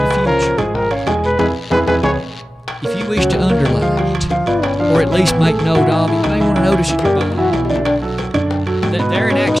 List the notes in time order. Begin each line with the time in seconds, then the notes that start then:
Already playing: C#2 G#3 G#4 B4 G#5
0.09 high bongo, high conga, high timbale, long guiro
0.25 F3 C#4 A#4 C#5 F5, high conga
0.41 high bongo, high conga, high timbale, short guiro
0.58 G#1 F3 G#3 G#4 G#5, high conga, low conga, high timbale, short guiro
0.74 F3 A#4, high bongo, high conga, low conga, long guiro
0.90 C#4 C#5 F5, high conga, high timbale
1.06 E1 G#3 G#4 G#5, high bongo, low bongo, high conga, high timbale, low timbale, short guiro
1.23 G#3 B4, high conga, short guiro
1.39 E2 G#3 E4 G#4 B4, high bongo, high conga, high timbale, long guiro
1.71 E2 G#3 E4 G#4 B4, high bongo, high conga, high timbale, long guiro
1.87 E2 G#3 E4 G#4 B4, high bongo, high conga, high timbale, long guiro
2.03 C#2 G#3 G#4 B4 C#5, high bongo, high conga, high timbale, long guiro
2.68 high bongo, high conga, high timbale, long guiro
2.84 A#3 A#4 C#5, high conga
3.01 high bongo, high conga, high timbale, short guiro
3.16 C#2 F#3 C#4 F#4 F#5, high conga, low conga, high timbale, short guiro
3.33 G#3, high bongo, high conga, low conga, long guiro
3.50 A#3 A#4 C#5, high conga, high timbale
3.65 D2 G#3, high bongo, low bongo, high conga, high timbale, short guiro
3.81 F3 F4 F5, short guiro
3.97 F3 G3 F4 F5, high bongo, high conga, high timbale, long guiro
4.14 high bongo, high conga, high timbale
4.30 F3 F4 F5, high bongo, high conga, short guiro
4.46 G1 B3 F4 B4 D5, high bongo, high conga, high timbale, short guiro
4.62 C#4, high bongo, high conga, high timbale, long guiro
4.79 F3 D4 F4 F5, high conga
4.95 A1 C#4, high bongo, low bongo, high conga, high timbale, short guiro
5.11 E3 E4 E5, high bongo, high conga, short guiro
5.27 B3, high bongo, high conga, high timbale, long guiro
5.43 A3 G#4 A4, high conga
5.59 high bongo, high conga, high timbale, short guiro
5.75 A2 E3 E4 F#4 E5, high conga, low conga, high timbale, short guiro
5.92 D#4, high bongo, high conga, long guiro
6.07 A3 E4 G#4 A4, high conga, high timbale
6.23 C#2 D#4, high bongo, low bongo, high conga, high timbale, low timbale, short guiro
6.40 E3 E4 E5, high conga, short guiro
6.55 E3 C#4 E4 E5, high bongo, high conga, high timbale, long guiro
6.72 high bongo, high conga, high timbale
6.88 E3 E4 E5, high bongo, high conga, short guiro
6.99 high bongo
7.04 F#2 A#3 G4 A#4 D5, high conga, high timbale, short guiro
7.20 D4, high bongo, high conga, high timbale, long guiro
7.32 low bongo
7.37 E3 E4 F#4 E5, high conga
7.53 B1 E4, low bongo, high conga, high timbale, low timbale, short guiro
7.65 low bongo
7.70 D3 D4 D5, high conga, short guiro
7.76 low bongo
7.85 D4, high bongo, high conga, high timbale, long guiro
8.02 F#3 F#4 A4, high conga
8.18 high bongo, high conga, high timbale, short guiro
8.34 F#2 D3 D4 D5, high conga, low conga, high timbale, short guiro
8.50 high bongo, high conga, long guiro
8.66 F#3 F#4 A4, high conga, high timbale
8.82 G#2, high bongo, low bongo, high conga, high timbale, short guiro
8.99 B2 B3 B4, high conga, short guiro
9.15 B2 B3 B4, high bongo, high conga, high timbale, long guiro
9.30 C#4, high bongo, high conga, high timbale
9.47 B2 B3 D#4 B4, high bongo, high conga, short guiro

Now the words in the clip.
the future. If you wish to underline it, or at least make note of it, you may want to notice in your Bible that there in Acts